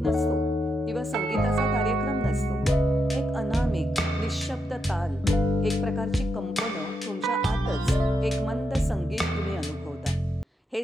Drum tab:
HH |------|xxxxxx|xxxxxx|xxxxxx|
SD |------|---r--|---r--|---r--|
BD |------|o-o---|o-o--o|o-o---|